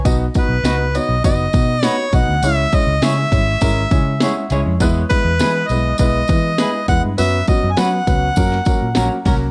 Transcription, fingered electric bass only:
\new Staff \with { instrumentName = "Fingered electric bass" } { \clef bass \time 4/4 \key b \major \tempo 4 = 101 b,,8 r16 b,,16 cis,8. b,,16 fis,,8 b,8. r16 b,,16 d,16 | cis,8 r16 cis,16 cis8 gis,,8 gis,,8 cis8. r16 cis,16 eis,16 | e,8 r16 e,16 e8 b,,8 b,,8 e8. r16 e,16 g,16 | fis,8 r16 fis,16 fis8 cis,8 fis,8 r16 ais,16 ais,,16 r16 c,8 | }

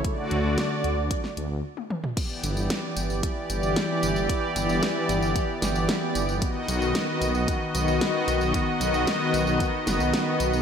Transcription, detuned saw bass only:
\new Staff \with { instrumentName = "Detuned saw bass" } { \clef bass \time 4/4 \key g \lydian \tempo 4 = 113 r8 d,16 d,16 r8 d,16 d,16 r8 d,16 d,16 r4 | r8 g,,16 g,,16 r8 g,,16 g,,16 r8 g,,16 g,,16 r8 g,,16 g,,16 | r8 g,,16 g,,16 r8 g,,16 g,,16 r8 g,,16 g,,16 r8 g,,16 g,,16 | r8 b,,16 b,,16 r8 b,,16 b,,16 r8 b,,16 b,,16 r8 b,,16 b,,16 |
r8 b,,16 b,,16 r8 b,,16 b,,16 r8 fis,,16 b,,16 r8 b,,16 b,,16 | }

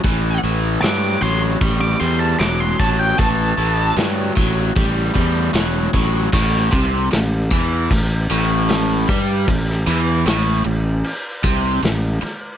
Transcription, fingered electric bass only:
\new Staff \with { instrumentName = "Fingered electric bass" } { \clef bass \time 4/4 \key a \minor \tempo 4 = 76 a,,8 a,,8 g,8 a,,8 a,,8 e,8 e,,8 a,,8 | a,,8 a,,8 g,8 a,,8 a,,8 e,8 e,,8 a,,8 | a,,8 c,8 a,,8 e,8 a,,8 a,,4 g,8 | a,,8 e,8 a,,8 a,,8 r8 c,8 a,,8 r8 | }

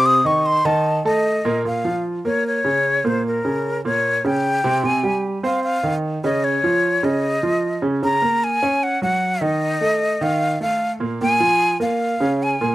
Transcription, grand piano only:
\new Staff \with { instrumentName = "Grand piano" } { \time 4/4 \key bes \minor \tempo 4 = 151 <c c' c''>8 <ees ees' ees''>4 <ees ees' ees''>4 <a a' a''>4 <bes, bes bes'>8 | <bes, bes>8 <f f'>4 <bes bes'>4 <des des'>4 <bes, bes>8~ | <bes, bes>8 <des des'>4 <bes, bes>4 <des des'>4 <c c'>8 | <c c'>8 <g g'>4 <c' c''>4 <ees ees'>4 <des des'>8~ |
<des des'>8 <f f'>4 <des des'>4 <f f'>4 <des des'>8 | <des des'>8 <bes bes'>4 <des' des''>4 <ges ges'>4 <ees ees'>8~ | <ees ees'>8 <a a'>4 <ees ees'>4 <a a'>4 <bes, bes>8 | <bes, bes>8 <f f'>4 <bes bes'>4 <des des'>4 <bes, bes>8 | }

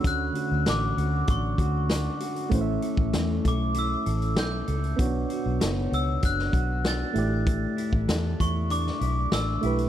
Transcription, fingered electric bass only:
\new Staff \with { instrumentName = "Fingered electric bass" } { \clef bass \time 4/4 \key a \mixolydian \tempo 4 = 97 d,8 r16 d,16 a,,8 d,8 a,,8 d,4 r8 | a,,8 r16 a,,16 e,8 b,,4 a,,8 b,,8 cis,8 | b,,8 r16 b,,16 fis,,8 cis,8 fis,,8 b,,4 a,,8~ | a,,8 r16 a,,16 e,8 e,4 b,,8 a,,8 b,,8 | }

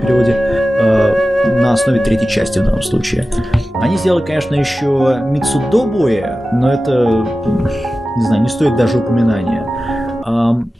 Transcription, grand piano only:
\new Staff \with { instrumentName = "Grand piano" } { \time 4/4 \key des \major \tempo 4 = 73 << { r1 | bes''16 des''16 bes'16 des''16 ges''16 aes''16 ges''16 des''16 aes''16 des''16 aes'16 des''16 f''16 ges''16 f''16 des''16 | aes''16 des''16 aes'16 des''16 aes''16 bes''16 aes''16 des''16 aes''16 des''16 aes'16 des''16 aes''16 bes''16 aes''16 des''16 | } \\ { des,8 f'8 ges'8 f'8 aes,8 f'8 ges'8 f'8 | ges,4. des'8 des,4. des'8 | f,4. des'8 f,16 des'16 c'16 r8. des'8 | } >> }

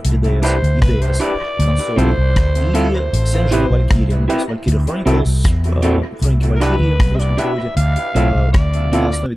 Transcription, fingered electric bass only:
\new Staff \with { instrumentName = "Fingered electric bass" } { \clef bass \time 4/4 \key c \major \tempo 4 = 78 c,8. d,16 c,8 r8 d,16 r16 b,,16 c,16 d,4 | a,,8. b,,16 c,8 r8 d,16 r16 c,16 c,16 e,8. r16 | c,8. d,16 c,8 r8 d,16 r16 b,,16 c,16 d,4 | }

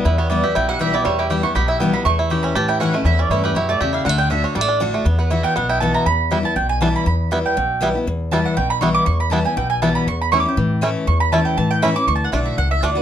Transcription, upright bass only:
\new Staff \with { instrumentName = "Upright bass" } { \clef bass \time 4/4 \key e \dorian \tempo 4 = 240 e,2 b,,2 | e,2 b,,2 | e,2 a,2 | e,4 g,4 fis,4 e,4 |
d,2 a,,2 | e,2 b,,2 | e,2 b,,2 | e,2 b,,2 |
e,2 b,,2 | e,2 b,,2 | e,2 a,2 | e,2 a,2 |
d,4 b,,4 cis,4 d,4 | }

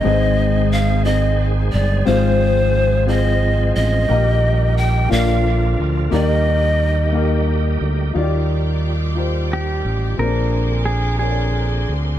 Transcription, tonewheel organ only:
<<
  \new Staff \with { instrumentName = "Tonewheel organ" } { \time 6/8 \key ees \major \tempo 4. = 59 << { aes'2.~ | aes'2. | g'4. f'4. | g'2. |
f'2. | aes'2. | } \\ { c'2.~ | c'2. | bes2.~ | bes2. |
d''2. | c'2. | } >> }
  \new Staff \with { instrumentName = "Tonewheel organ" } { \clef bass \time 6/8 \key ees \major <ees aes>2. | <f aes>2. | <ees g>4. <d f>4. | <g ees'>2. |
<ees g>2. | <d bes>2. | }
>>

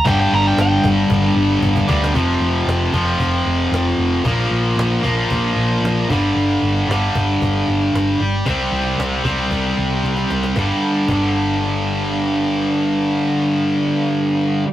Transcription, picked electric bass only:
\new Staff \with { instrumentName = "Picked electric bass" } { \clef bass \time 4/4 \key f \lydian \tempo 4 = 114 g,,8 g,,8 g,,8 g,,8 g,,8 g,,8 g,,8 d,8 | f,,8 f,,8 f,,8 f,,8 f,,8 f,,8 f,,8 f,,8 | bes,,8 bes,,8 bes,,8 bes,,8 bes,,8 bes,,8 bes,,8 g,,8 | g,,8 g,,8 g,,8 g,,8 g,,8 g,,8 g,,8 g,,8 |
c,8 c,8 c,8 c,8 c,8 c,8 c,8 c,8 | g,,8 r8 g,,2.~ | g,,1 | }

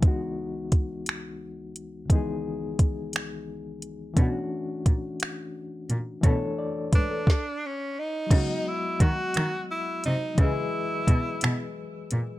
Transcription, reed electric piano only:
<<
  \new Staff \with { instrumentName = "Reed electric piano" } { \time 6/8 \key cis \minor \tempo 4. = 58 r2. | r2. | r2. | r8 d''8 b'16 a'8 r4 r16 |
r2. | r2. | }
  \new Staff \with { instrumentName = "Reed electric piano" } { \time 6/8 \key cis \minor <cis, e gis b dis' fis'>2. | <cis, dis e gis b dis' gis'>2. | <e a cis' d' fis'>2. | <e a d' a' cis''>4. r4. |
<fis gis b fis' dis''>2. | <e gis gis' b' dis''>2. | }
>>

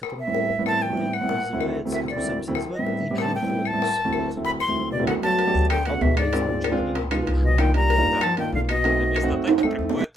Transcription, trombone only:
\new Staff \with { instrumentName = "Trombone" } { \clef bass \time 4/4 \key g \major \tempo 4 = 191 r1 | r1 | r1 | r2. r8 b,8 |
d8 fis4. d8 d8 b,8 aes,8~ | aes,4. r2 b,8 | ees8 g4. f8 ees8 d8 b,8~ | b,4. r2 c8 | }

